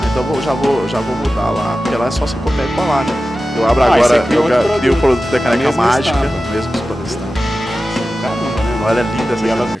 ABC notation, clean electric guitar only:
X:1
M:4/4
L:1/8
Q:1/4=98
K:A
V:1 name="Clean electric guitar"
[A,B,EAc] [A,B,EAc] [A,B,EAc] [A,B,EAc] [A,B,EAc] [A,B,EAc] [A,B,EAc] [A,B,EAc] | [D,F,DEA] [D,F,DEA] [D,F,DEA] [D,F,DEA] [D,F,DEA] [D,F,DEA] [D,F,DEA] [E,G,B,EG] | [E,G,B,EG] [E,G,B,EG] [E,G,B,EG] [E,G,B,EG] [E,G,B,EG] [E,G,B,EG] [E,G,B,EG] [E,G,B,EG] | [A,B,EAc] [A,B,EAc] [A,B,EAc] [A,B,EAc] [A,B,EAc] [A,B,EAc] [A,B,EAc] [A,B,EAc] |]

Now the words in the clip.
Ah, então vou- já vou, já vou mudar lá, porque lá é só você copiar e colar, né? Eu abro Ah, agora, eu crio o produto. da É caneca mesma mágica, estampa. mesmo estampa, muito massa. É do caramba, né? Não, ela é linda essa e ela caneca.